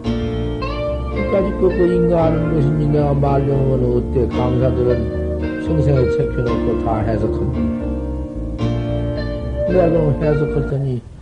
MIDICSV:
0, 0, Header, 1, 5, 480
1, 0, Start_track
1, 0, Key_signature, -2, "major"
1, 0, Tempo, 534283
1, 53, Time_signature, 4, 2, 24, 8
1, 9619, End_track
2, 0, Start_track
2, 0, Title_t, "Electric slide guitar"
2, 0, Program_c, 0, 29
2, 554, Note_on_c, 0, 74, 121
2, 1039, Note_off_c, 0, 74, 0
2, 1046, Note_on_c, 0, 72, 97
2, 1525, Note_off_c, 0, 72, 0
2, 1528, Note_on_c, 0, 70, 103
2, 1878, Note_off_c, 0, 70, 0
2, 1878, Note_on_c, 0, 69, 103
2, 2006, Note_off_c, 0, 69, 0
2, 2017, Note_on_c, 0, 65, 72
2, 2646, Note_off_c, 0, 65, 0
2, 2646, Note_on_c, 0, 63, 72
2, 2922, Note_off_c, 0, 63, 0
2, 4404, Note_on_c, 0, 74, 113
2, 4875, Note_on_c, 0, 72, 91
2, 4885, Note_off_c, 0, 74, 0
2, 5354, Note_on_c, 0, 70, 99
2, 5361, Note_off_c, 0, 72, 0
2, 5824, Note_on_c, 0, 65, 75
2, 5840, Note_off_c, 0, 70, 0
2, 6745, Note_off_c, 0, 65, 0
2, 8243, Note_on_c, 0, 74, 114
2, 8712, Note_off_c, 0, 74, 0
2, 8715, Note_on_c, 0, 72, 95
2, 9153, Note_off_c, 0, 72, 0
2, 9186, Note_on_c, 0, 70, 96
2, 9619, Note_off_c, 0, 70, 0
2, 9619, End_track
3, 0, Start_track
3, 0, Title_t, "Tine electric piano"
3, 0, Program_c, 1, 4
3, 0, Control_c, 1, 64, 127
3, 43, Note_on_c, 1, 69, 92
3, 53, Note_on_c, 1, 62, 82
3, 63, Note_on_c, 1, 58, 102
3, 63, Note_on_c, 1, 65, 77
3, 64, Control_c, 1, 64, 0
3, 201, Control_c, 1, 64, 127
3, 733, Note_off_c, 1, 69, 0
3, 738, Note_off_c, 1, 62, 0
3, 743, Note_off_c, 1, 58, 0
3, 743, Note_off_c, 1, 65, 0
3, 1002, Note_on_c, 1, 69, 69
3, 1010, Note_on_c, 1, 62, 65
3, 1015, Note_on_c, 1, 65, 66
3, 1023, Note_on_c, 1, 58, 83
3, 1693, Note_off_c, 1, 69, 0
3, 1697, Note_off_c, 1, 62, 0
3, 1700, Note_off_c, 1, 65, 0
3, 1704, Note_off_c, 1, 58, 0
3, 1969, Note_on_c, 1, 57, 70
3, 1975, Note_on_c, 1, 62, 73
3, 1987, Note_on_c, 1, 65, 72
3, 1994, Note_on_c, 1, 72, 76
3, 2657, Note_off_c, 1, 57, 0
3, 2660, Note_off_c, 1, 62, 0
3, 2666, Note_off_c, 1, 65, 0
3, 2670, Note_off_c, 1, 72, 0
3, 2929, Note_on_c, 1, 69, 93
3, 2937, Note_on_c, 1, 62, 81
3, 2944, Note_on_c, 1, 65, 80
3, 2954, Note_on_c, 1, 58, 102
3, 3617, Note_off_c, 1, 69, 0
3, 3621, Note_off_c, 1, 62, 0
3, 3625, Note_off_c, 1, 65, 0
3, 3630, Note_off_c, 1, 58, 0
3, 3890, Note_on_c, 1, 58, 95
3, 3900, Note_on_c, 1, 63, 88
3, 3906, Note_on_c, 1, 66, 85
3, 3908, Control_c, 1, 64, 0
3, 3911, Note_on_c, 1, 72, 98
3, 4093, Control_c, 1, 64, 127
3, 4578, Note_off_c, 1, 58, 0
3, 4583, Note_off_c, 1, 63, 0
3, 4586, Note_off_c, 1, 66, 0
3, 4588, Note_off_c, 1, 72, 0
3, 4855, Note_on_c, 1, 58, 71
3, 4859, Note_on_c, 1, 63, 62
3, 4865, Note_on_c, 1, 66, 67
3, 4874, Note_on_c, 1, 72, 80
3, 5540, Note_off_c, 1, 58, 0
3, 5543, Note_off_c, 1, 63, 0
3, 5546, Note_off_c, 1, 66, 0
3, 5550, Note_off_c, 1, 72, 0
3, 5819, Note_on_c, 1, 58, 69
3, 5825, Note_on_c, 1, 62, 76
3, 5828, Control_c, 1, 64, 0
3, 5833, Note_on_c, 1, 63, 69
3, 5836, Note_on_c, 1, 72, 81
3, 5972, Control_c, 1, 64, 127
3, 6502, Note_off_c, 1, 58, 0
3, 6505, Note_off_c, 1, 62, 0
3, 6509, Note_off_c, 1, 63, 0
3, 6511, Note_off_c, 1, 72, 0
3, 6779, Note_on_c, 1, 58, 86
3, 6784, Note_on_c, 1, 62, 84
3, 6795, Note_on_c, 1, 63, 78
3, 6800, Note_on_c, 1, 72, 88
3, 7462, Note_off_c, 1, 58, 0
3, 7465, Note_off_c, 1, 62, 0
3, 7470, Note_off_c, 1, 63, 0
3, 7473, Note_off_c, 1, 72, 0
3, 7726, Note_on_c, 1, 69, 93
3, 7735, Note_on_c, 1, 62, 78
3, 7743, Note_on_c, 1, 65, 78
3, 7749, Note_on_c, 1, 58, 96
3, 7750, Control_c, 1, 64, 0
3, 7881, Control_c, 1, 64, 127
3, 8415, Note_off_c, 1, 69, 0
3, 8419, Note_off_c, 1, 62, 0
3, 8424, Note_off_c, 1, 65, 0
3, 8426, Note_off_c, 1, 58, 0
3, 8689, Note_on_c, 1, 69, 70
3, 8698, Note_on_c, 1, 62, 72
3, 8702, Note_on_c, 1, 65, 62
3, 8711, Note_on_c, 1, 58, 85
3, 9376, Note_off_c, 1, 69, 0
3, 9380, Note_off_c, 1, 62, 0
3, 9383, Note_off_c, 1, 65, 0
3, 9387, Note_off_c, 1, 58, 0
3, 9619, End_track
4, 0, Start_track
4, 0, Title_t, "Nylon-string guitar"
4, 0, Program_c, 2, 24
4, 35, Note_on_c, 2, 46, 86
4, 53, Note_on_c, 2, 53, 99
4, 69, Note_on_c, 2, 57, 98
4, 85, Note_on_c, 2, 62, 102
4, 987, Note_off_c, 2, 46, 0
4, 997, Note_on_c, 2, 46, 59
4, 1001, Note_off_c, 2, 53, 0
4, 1012, Note_off_c, 2, 57, 0
4, 1012, Note_on_c, 2, 53, 63
4, 1021, Note_off_c, 2, 62, 0
4, 1022, Note_on_c, 2, 57, 65
4, 1031, Note_on_c, 2, 62, 58
4, 1221, Note_off_c, 2, 62, 0
4, 1232, Note_on_c, 2, 62, 52
4, 1246, Note_off_c, 2, 46, 0
4, 1253, Note_off_c, 2, 53, 0
4, 1259, Note_off_c, 2, 57, 0
4, 1267, Note_on_c, 2, 53, 41
4, 1953, Note_on_c, 2, 46, 82
4, 1962, Note_off_c, 2, 53, 0
4, 1964, Note_off_c, 2, 62, 0
4, 1973, Note_on_c, 2, 53, 80
4, 1988, Note_on_c, 2, 57, 93
4, 2007, Note_on_c, 2, 62, 86
4, 2910, Note_off_c, 2, 46, 0
4, 2921, Note_on_c, 2, 46, 61
4, 2922, Note_off_c, 2, 53, 0
4, 2932, Note_off_c, 2, 57, 0
4, 2933, Note_on_c, 2, 53, 64
4, 2941, Note_off_c, 2, 62, 0
4, 2943, Note_on_c, 2, 57, 71
4, 2951, Note_on_c, 2, 62, 67
4, 3146, Note_off_c, 2, 62, 0
4, 3157, Note_on_c, 2, 62, 57
4, 3164, Note_off_c, 2, 57, 0
4, 3169, Note_off_c, 2, 46, 0
4, 3174, Note_on_c, 2, 57, 53
4, 3175, Note_off_c, 2, 53, 0
4, 3194, Note_on_c, 2, 53, 48
4, 3870, Note_on_c, 2, 51, 93
4, 3884, Note_off_c, 2, 53, 0
4, 3887, Note_off_c, 2, 62, 0
4, 3888, Note_on_c, 2, 54, 101
4, 3896, Note_off_c, 2, 57, 0
4, 3901, Note_on_c, 2, 60, 102
4, 3914, Note_on_c, 2, 63, 99
4, 3923, Note_on_c, 2, 70, 97
4, 4837, Note_off_c, 2, 54, 0
4, 4848, Note_on_c, 2, 54, 55
4, 4856, Note_off_c, 2, 60, 0
4, 4860, Note_on_c, 2, 60, 61
4, 4869, Note_off_c, 2, 63, 0
4, 4873, Note_on_c, 2, 63, 55
4, 4879, Note_off_c, 2, 70, 0
4, 4883, Note_on_c, 2, 70, 58
4, 5074, Note_off_c, 2, 70, 0
4, 5085, Note_on_c, 2, 70, 53
4, 5091, Note_off_c, 2, 63, 0
4, 5093, Note_off_c, 2, 54, 0
4, 5099, Note_off_c, 2, 60, 0
4, 5102, Note_on_c, 2, 63, 45
4, 5119, Note_on_c, 2, 60, 39
4, 5802, Note_off_c, 2, 51, 0
4, 5805, Note_on_c, 2, 48, 86
4, 5826, Note_on_c, 2, 51, 91
4, 5832, Note_off_c, 2, 70, 0
4, 5838, Note_off_c, 2, 60, 0
4, 5842, Note_on_c, 2, 58, 90
4, 5852, Note_off_c, 2, 63, 0
4, 5856, Note_on_c, 2, 62, 87
4, 6755, Note_off_c, 2, 48, 0
4, 6766, Note_on_c, 2, 48, 61
4, 6767, Note_off_c, 2, 51, 0
4, 6778, Note_on_c, 2, 51, 59
4, 6785, Note_off_c, 2, 58, 0
4, 6789, Note_on_c, 2, 58, 63
4, 6793, Note_off_c, 2, 62, 0
4, 6800, Note_on_c, 2, 62, 69
4, 6994, Note_off_c, 2, 62, 0
4, 7005, Note_on_c, 2, 62, 56
4, 7012, Note_off_c, 2, 48, 0
4, 7012, Note_off_c, 2, 58, 0
4, 7018, Note_off_c, 2, 51, 0
4, 7023, Note_on_c, 2, 58, 48
4, 7036, Note_on_c, 2, 51, 42
4, 7713, Note_on_c, 2, 46, 96
4, 7729, Note_off_c, 2, 51, 0
4, 7733, Note_on_c, 2, 53, 97
4, 7749, Note_off_c, 2, 58, 0
4, 7753, Note_on_c, 2, 57, 101
4, 7762, Note_off_c, 2, 62, 0
4, 7766, Note_on_c, 2, 62, 107
4, 8670, Note_off_c, 2, 46, 0
4, 8681, Note_off_c, 2, 53, 0
4, 8681, Note_on_c, 2, 46, 60
4, 8692, Note_on_c, 2, 53, 57
4, 8693, Note_off_c, 2, 57, 0
4, 8703, Note_on_c, 2, 57, 71
4, 8704, Note_off_c, 2, 62, 0
4, 8715, Note_on_c, 2, 62, 65
4, 8910, Note_off_c, 2, 62, 0
4, 8921, Note_on_c, 2, 62, 49
4, 8928, Note_off_c, 2, 46, 0
4, 8934, Note_off_c, 2, 53, 0
4, 8940, Note_off_c, 2, 57, 0
4, 8955, Note_on_c, 2, 53, 45
4, 9619, Note_off_c, 2, 53, 0
4, 9619, Note_off_c, 2, 62, 0
4, 9619, End_track
5, 0, Start_track
5, 0, Title_t, "Analog synth bass"
5, 0, Program_c, 3, 38
5, 54, Note_on_c, 3, 34, 104
5, 246, Note_off_c, 3, 34, 0
5, 297, Note_on_c, 3, 34, 103
5, 488, Note_off_c, 3, 34, 0
5, 538, Note_on_c, 3, 33, 96
5, 729, Note_off_c, 3, 33, 0
5, 779, Note_on_c, 3, 36, 89
5, 1162, Note_off_c, 3, 36, 0
5, 1261, Note_on_c, 3, 34, 97
5, 1643, Note_off_c, 3, 34, 0
5, 1744, Note_on_c, 3, 33, 107
5, 1933, Note_off_c, 3, 33, 0
5, 1982, Note_on_c, 3, 34, 102
5, 2172, Note_off_c, 3, 34, 0
5, 2223, Note_on_c, 3, 34, 110
5, 2413, Note_off_c, 3, 34, 0
5, 2460, Note_on_c, 3, 33, 87
5, 2651, Note_off_c, 3, 33, 0
5, 2705, Note_on_c, 3, 36, 92
5, 3086, Note_off_c, 3, 36, 0
5, 3182, Note_on_c, 3, 34, 99
5, 3654, Note_on_c, 3, 38, 103
5, 3668, Note_off_c, 3, 34, 0
5, 3848, Note_off_c, 3, 38, 0
5, 3895, Note_on_c, 3, 39, 105
5, 4088, Note_off_c, 3, 39, 0
5, 4135, Note_on_c, 3, 39, 104
5, 4328, Note_off_c, 3, 39, 0
5, 4377, Note_on_c, 3, 38, 98
5, 4569, Note_off_c, 3, 38, 0
5, 4620, Note_on_c, 3, 39, 94
5, 4907, Note_off_c, 3, 39, 0
5, 5092, Note_on_c, 3, 39, 109
5, 5478, Note_off_c, 3, 39, 0
5, 5579, Note_on_c, 3, 34, 89
5, 5770, Note_off_c, 3, 34, 0
5, 5817, Note_on_c, 3, 36, 109
5, 6009, Note_off_c, 3, 36, 0
5, 6050, Note_on_c, 3, 36, 100
5, 6245, Note_off_c, 3, 36, 0
5, 6299, Note_on_c, 3, 34, 94
5, 6490, Note_off_c, 3, 34, 0
5, 6535, Note_on_c, 3, 38, 94
5, 6920, Note_off_c, 3, 38, 0
5, 7017, Note_on_c, 3, 36, 99
5, 7401, Note_off_c, 3, 36, 0
5, 7498, Note_on_c, 3, 33, 92
5, 7690, Note_off_c, 3, 33, 0
5, 7741, Note_on_c, 3, 34, 96
5, 7931, Note_off_c, 3, 34, 0
5, 7982, Note_on_c, 3, 34, 111
5, 8172, Note_off_c, 3, 34, 0
5, 8223, Note_on_c, 3, 33, 103
5, 8412, Note_off_c, 3, 33, 0
5, 8457, Note_on_c, 3, 36, 90
5, 8649, Note_off_c, 3, 36, 0
5, 8697, Note_on_c, 3, 34, 98
5, 8889, Note_off_c, 3, 34, 0
5, 8940, Note_on_c, 3, 33, 98
5, 9322, Note_off_c, 3, 33, 0
5, 9410, Note_on_c, 3, 33, 93
5, 9604, Note_off_c, 3, 33, 0
5, 9619, End_track
0, 0, End_of_file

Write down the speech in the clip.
끝까지 꺾고 인가하는 것이니 내가 말려면 어때? 강사들은 평생에 책 펴놓고 다 해석한디. 내가 그럼 해석할 테니